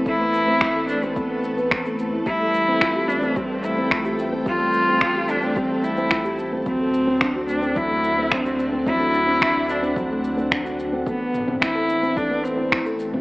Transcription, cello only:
\new Staff \with { instrumentName = "Cello" } { \time 4/4 \key d \dorian \tempo 4 = 109 e'4. d'16 c'16 b4. r8 | e'4. d'8 c'8 e'4 r8 | f'4. d'8 c'8 e'4 r8 | c'4. d'8 e'4 c'8. r16 |
e'4. d'8 c'4. r8 | b4 e'4 d'8 c'4 r8 | }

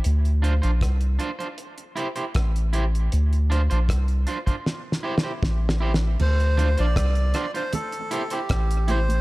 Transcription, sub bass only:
\new Staff \with { instrumentName = "Sub bass" } { \clef bass \time 4/4 \key d \minor \tempo 4 = 78 d,8. bes,,16 c,8 r4. a,,4 | d,8. bes,,16 c,8 r4. a,,4 | d,8. bes,,16 c,8 r4. a,,4 | }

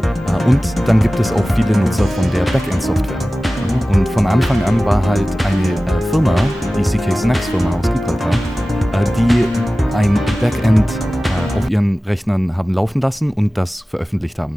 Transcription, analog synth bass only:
\new Staff \with { instrumentName = "Analog synth bass" } { \clef bass \time 4/4 \key c \minor \tempo 4 = 123 bes,16 r16 bes,,16 bes,16 bes,,16 r16 bes,,16 bes,,16 bes,,16 r16 bes,,16 bes,,16 aes,,16 r16 bes,16 f,16 | c,16 r16 c,16 c,16 g,,16 r16 c,16 c,16 c,16 r16 g,,16 c,16 c,16 r16 c,16 c,16 | f,16 r16 f,,16 f,16 f,,16 r16 f,,16 f,,16 f,,16 r16 f,,16 f,,16 f,,16 r16 f,16 f,,16 | aes,,16 r16 aes,,16 aes,,16 aes,16 r16 aes,,16 aes,,16 aes,,16 r16 aes,16 aes,,16 aes,,16 r16 aes,,16 aes,,16 |
bes,16 r16 bes,,16 bes,16 bes,,16 r16 bes,,16 bes,,16 bes,,16 r16 bes,,16 bes,,16 bes,,16 r16 bes,16 bes,,16 | c,16 r16 c,16 c,16 g,,16 r16 c,16 c,16 c,16 r16 g,,16 c,16 c,16 r16 c,16 c,16 | }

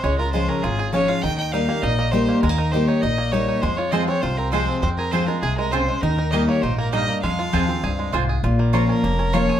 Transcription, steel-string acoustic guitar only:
\new Staff \with { instrumentName = "Steel-string acoustic guitar" } { \time 4/4 \key f \minor \tempo 4 = 200 << { r4 <f aes des' f'>4 r4 <f aes des' f'>4 | r4 <g bes ees' g'>8 <ees' g'>8 r4 <g bes ees' g'>4 | r4 <g bes ees' g'>4 r4 <g bes ees' g'>4 | r4 <f aes c' f'>8 <c' f'>8 r4 <f aes c' f'>4 |
r4 <f aes c' f'>8 <c' f'>8 r2 | r4 <g bes ees' g'>4 r2 | r4 <f aes c' f'>8 <c' f'>8 r2 | r4 <f bes des' f'>4 r4 <f bes des' f'>4 | } \\ { des2 aes,2 | ees2 bes,2 | ees2 bes,2 | f,2 c2 |
f,2 c4 des4 | ees2 aes,4 g,4 | f,2 g,4 aes,4 | bes,2 f,2 | } >> }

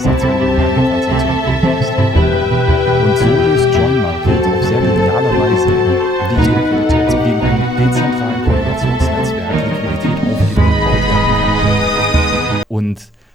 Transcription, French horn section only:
\new Staff \with { instrumentName = "French horn section" } { \time 6/8 \key e \minor \tempo 4. = 57 c'4. a8 r8 c'8 | g'2. | fis'4 a'8 fis'4. | dis'4. b4. |
a4. g4. | \key gis \minor <gis dis'>2. | }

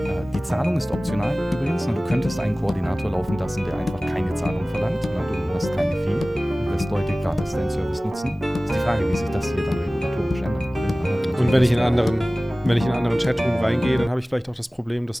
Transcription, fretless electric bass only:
\new Staff \with { instrumentName = "Fretless electric bass" } { \clef bass \time 4/4 \key g \minor \tempo 4 = 205 c,4. f,4 c,8 bes,,4~ | bes,,4. f,4. a,,4~ | a,,4. d,4 a,,8 g,,4~ | g,,4. e,,4. a,,4~ |
a,,4. d,4 a,,8 g,,4~ | g,,4. d,4. g,,4~ | g,,4. d,4. r4 | g,,4. d,4. d,4~ |
d,4. cis,4. c,4~ | c,4. g,4. ees,4~ | ees,4. aes,,4. bes,,4~ | bes,,4. f,4. cis,4 | }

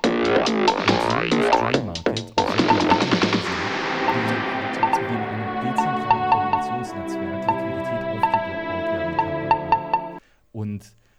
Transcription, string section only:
\new Staff \with { instrumentName = "String section" } { \clef bass \time 4/4 \key a \phrygian \tempo 4 = 141 << { r1 | r1 | g'1 | fis'1 |
e'1~ | e'1 | } \\ { r1 | r1 | <a, e c'>1 | <d, d a>1 |
<c, c g>1 | <d, d f>1 | } >> }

